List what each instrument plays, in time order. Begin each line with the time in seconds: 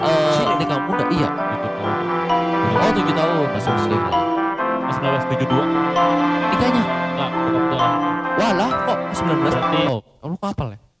Already playing: cello F2, string section G4 A4
0.01 pipe organ C3, vibraphone F4, grand piano G5
0.24 pipe organ D3
0.46 vibraphone D4, grand piano F5, xylophone C6
0.69 pipe organ G3
0.92 cello F2, pipe organ B3, vibraphone D4, string section G4 B4, grand piano B4
1.15 pipe organ D3
1.38 pipe organ G3, vibraphone D5, grand piano E5
1.84 pipe organ D3, vibraphone F4, grand piano G5
2.07 pipe organ E3
2.29 vibraphone E4, grand piano F5, xylophone B5
2.52 pipe organ G3
2.75 pipe organ B3, vibraphone D4, grand piano B4
2.98 pipe organ D3
3.21 pipe organ G3, vibraphone D5, grand piano E5
3.67 pipe organ D3, vibraphone F4, grand piano G5
3.90 pipe organ E3
4.12 vibraphone E4, grand piano F5, xylophone B5
4.36 pipe organ G3
4.58 cello F2, pipe organ A3, vibraphone C4, string section D4 C5, grand piano C5
4.82 pipe organ C3
5.04 pipe organ F3, vibraphone C5, grand piano E5
5.50 pipe organ C3, vibraphone E4, grand piano A5
5.73 pipe organ D3
5.96 pipe organ E3, vibraphone D4, grand piano F5, xylophone C6
6.19 pipe organ F3
6.41 pipe organ A3, vibraphone C4, grand piano C5
6.65 pipe organ C3
6.87 pipe organ F3, vibraphone C5, grand piano E5
7.33 pipe organ C3, vibraphone E4, grand piano A5
7.56 pipe organ D3
7.78 pipe organ E3, vibraphone D4, grand piano F5, xylophone C6
8.01 pipe organ F3
8.24 cello F2, pipe organ C4, vibraphone C4, string section E4 C5, grand piano C5
8.47 pipe organ C3
8.70 pipe organ G3, vibraphone D5, grand piano E5, xylophone E6
9.16 pipe organ C3, vibraphone E4, grand piano C6
9.40 pipe organ D3
9.62 pipe organ E3, vibraphone D4, grand piano G5, xylophone D6
9.85 pipe organ G3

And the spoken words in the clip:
eh Kecil ya? nikah muda? Iya. 7 tahunan emang. Oh tujuh tahun masih Iya mending lah. Eh, 1972. Nikahnya? Enggak, bokap gua lahirnya. Walah kok 19? Berarti- Oh lu kapal ya?